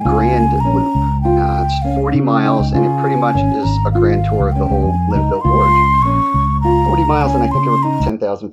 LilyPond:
<<
  \new Staff \with { instrumentName = "Flute" } { \time 9/8 \key des \lydian \tempo 4. = 67 aes''4 bes''4 g''4 f''8 r8 g''8 | aes''4. bes''8 f''4 g''8 aes''8 bes''8 | c'''4 des'''4 bes''4 aes''8 c'''8 bes''8 | }
  \new Staff \with { instrumentName = "Nylon-string guitar" } { \time 9/8 \key des \lydian f'4 des'4 f'4 des'4 ees'8 | f'4 des'4 f'4 des'4 ees'8 | f'4 des'4 f'4 des'4 ees'8 | }
  \new Staff \with { instrumentName = "Fretless electric bass" } { \clef bass \time 9/8 \key des \lydian des,4 bes,,16 r16 des,2 des8. des,16 | des4 aes,,16 r16 aes,,4~ aes,,16 des,8 des,16 f,8 des,16 r16 | des,4 bes,,16 r16 des,2 des8. des,16 | }
>>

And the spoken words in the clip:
Grand Loop. Uh, it's 40 miles, and it pretty much is a grand tour of the whole Linville Gorge. 40 miles and I think a 10,000